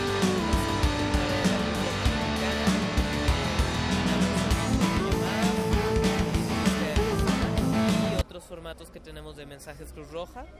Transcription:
Already playing: distorted electric guitar G2 D3 G3, duduk G4
0.06 picked electric bass G1, distorted electric guitar G2 D3 G3 B3 D4, crash
0.22 picked electric bass G1, duduk F#4, snare, crash
0.38 picked electric bass D2, duduk E4, crash
0.51 picked electric bass G1, distorted electric guitar G2 D3 G3 B3 D4, kick, crash
0.68 picked electric bass G1, crash
0.83 picked electric bass G1, distorted electric guitar G2 D3 G3 B3, duduk D4, kick, crash
0.87 distorted electric guitar D4
0.99 picked electric bass G1, crash
1.14 picked electric bass G1, kick, crash
1.28 picked electric bass G1, distorted electric guitar D3 G3 B3 D4, crash
1.32 distorted electric guitar G2
1.44 picked electric bass G1, snare, crash
1.59 picked electric bass D2, crash
1.75 picked electric bass G1, distorted electric guitar G2 D3 G3 B3 D4, crash
1.90 picked electric bass G1, crash
2.05 picked electric bass D2, distorted electric guitar D3 F#3 A3 D4, kick, crash
2.21 picked electric bass D2, crash
2.36 picked electric bass D2, crash
2.51 picked electric bass D2, distorted electric guitar D3 F#3 A3 D4, crash
2.66 picked electric bass D2, snare, crash
2.81 picked electric bass A2, crash
2.97 picked electric bass D2, distorted electric guitar D3 F#3 A3 D4, kick, crash
3.12 picked electric bass D2, crash
3.27 picked electric bass E1, distorted electric guitar E2 B2 E3 G#3 B3 E4, kick, crash
3.44 picked electric bass E1, crash
3.59 picked electric bass E1, kick, crash
3.73 picked electric bass E1, distorted electric guitar G#3 B3 E4, crash
3.77 distorted electric guitar E3
3.90 picked electric bass E1, snare
4.04 picked electric bass B1, snare
4.19 picked electric bass E1, distorted electric guitar E3 G#3 B3 E4, snare
4.36 picked electric bass E1, snare
4.51 picked electric bass A1, distorted electric guitar A2 E3 A3, kick, crash
4.66 picked electric bass A1, distorted electric guitar A2 E3, duduk C4
4.73 kick
4.81 picked electric bass A1, distorted electric guitar A2 E3 A3, duduk E4, snare, open hi-hat
4.96 picked electric bass A1, distorted electric guitar A2 E3, duduk G4, kick
5.12 picked electric bass A1, distorted electric guitar A2 E3, duduk A4, kick, open hi-hat
5.27 distorted electric guitar A2 E3 A3, picked electric bass A2
5.42 picked electric bass A1, distorted electric guitar A2 E3, duduk A4, snare, open hi-hat
5.58 distorted electric guitar A2 E3, picked electric bass A2
5.73 picked electric bass A1, distorted electric guitar A2 E3 A3, duduk A4, kick, open hi-hat
5.89 picked electric bass A1, distorted electric guitar A2 E3
5.96 kick
6.04 picked electric bass A1, distorted electric guitar A2 E3 A3, snare, open hi-hat
6.19 picked electric bass A1, distorted electric guitar A2 E3, kick
6.34 picked electric bass A1, distorted electric guitar A2 E3, kick, open hi-hat
6.50 picked electric bass E2, distorted electric guitar A2 E3 A3
6.65 picked electric bass D2, distorted electric guitar D3 A3 D4, snare, open hi-hat
6.80 picked electric bass D3, distorted electric guitar D3 A3
6.96 picked electric bass A1, distorted electric guitar A2 E3 A3, duduk A4, kick, open hi-hat
7.11 picked electric bass A1, distorted electric guitar A2 E3, duduk G4
7.19 kick
7.27 picked electric bass A1, distorted electric guitar A2 E3 A3, duduk C4, snare, open hi-hat
7.42 picked electric bass A1, distorted electric guitar A2 E3, duduk A3, kick
7.58 picked electric bass A1, distorted electric guitar A2 E3, duduk C4, kick, open hi-hat
7.72 distorted electric guitar A2 E3 A3, picked electric bass A2, duduk A3
7.88 picked electric bass A1, distorted electric guitar A2 E3, duduk A3, snare, open hi-hat
8.03 distorted electric guitar A2 E3, picked electric bass A2

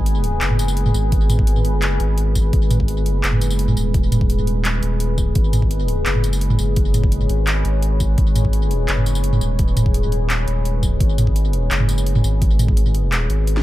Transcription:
Already playing: sub bass G#1, ambient pad G#3 G#4 B4 G#5
0.06 closed hi-hat
0.24 closed hi-hat
0.41 sub bass F#1, clap, closed hi-hat
0.50 mid tom
0.59 closed hi-hat, tambourine
0.68 tambourine
0.77 closed hi-hat
0.86 mid tom
0.94 sub bass G#1, tambourine
1.12 kick, closed hi-hat
1.30 closed hi-hat, mid tom, tambourine
1.39 kick
1.47 closed hi-hat
1.56 mid tom
1.65 sub bass G1, closed hi-hat
1.82 clap, closed hi-hat
2.00 sub bass G#1, closed hi-hat
2.18 closed hi-hat
2.35 kick, closed hi-hat, tambourine
2.53 sub bass G#1, kick, closed hi-hat
2.71 closed hi-hat, mid tom, tambourine
2.80 kick
2.88 closed hi-hat
2.96 ambient pad D#5
3.02 sub bass G1, closed hi-hat
3.24 sub bass F#1, clap, closed hi-hat
3.33 mid tom
3.41 closed hi-hat, tambourine
3.51 tambourine
3.59 closed hi-hat
3.68 mid tom
3.77 sub bass D#1, tambourine
3.94 kick, closed hi-hat
4.12 closed hi-hat, mid tom, tambourine
4.21 kick
4.30 closed hi-hat
4.39 mid tom
4.47 closed hi-hat
4.65 clap, closed hi-hat
4.83 sub bass D#1, closed hi-hat
4.90 ambient pad C#5
5.00 closed hi-hat
5.18 kick, tambourine
5.35 sub bass G#1, kick, closed hi-hat
5.53 closed hi-hat, mid tom, tambourine
5.62 kick
5.71 closed hi-hat
5.88 closed hi-hat
6.06 sub bass F#1, clap, closed hi-hat
6.15 mid tom
6.24 closed hi-hat, tambourine
6.33 tambourine
6.41 closed hi-hat
6.50 mid tom
6.59 sub bass F#1, tambourine
6.76 kick, closed hi-hat
6.94 closed hi-hat, mid tom, tambourine
7.04 kick
7.12 closed hi-hat
7.21 mid tom
7.29 sub bass G#1, closed hi-hat
7.47 clap, closed hi-hat
7.65 sub bass G#1, closed hi-hat
7.82 closed hi-hat
8.00 kick, closed hi-hat, tambourine
8.18 sub bass G#1, kick, closed hi-hat
8.36 closed hi-hat, mid tom, tambourine
8.45 kick
8.53 closed hi-hat
8.71 closed hi-hat
8.88 sub bass F#1, clap, closed hi-hat
8.98 mid tom
9.06 closed hi-hat, tambourine
9.15 tambourine
9.24 closed hi-hat
9.33 mid tom
9.41 sub bass D#1, tambourine
9.59 kick, closed hi-hat
9.77 closed hi-hat, mid tom, tambourine
9.86 kick
9.94 closed hi-hat
10.04 mid tom
10.12 closed hi-hat
10.30 clap, closed hi-hat
10.47 sub bass D#1, closed hi-hat
10.65 closed hi-hat
10.83 kick, tambourine
11.00 sub bass G#1, kick, closed hi-hat
11.18 closed hi-hat, mid tom, tambourine
11.27 kick
11.36 closed hi-hat
11.53 closed hi-hat
11.71 sub bass F#1, clap, closed hi-hat
11.80 mid tom
11.89 closed hi-hat, tambourine
11.98 tambourine
12.06 closed hi-hat
12.16 mid tom
12.24 sub bass G#1, tambourine
12.42 kick, closed hi-hat
12.59 closed hi-hat, mid tom, tambourine
12.68 kick
12.77 closed hi-hat
12.86 mid tom
12.95 closed hi-hat
13.12 clap, closed hi-hat
13.30 sub bass G#1, closed hi-hat
13.47 closed hi-hat
13.57 snare

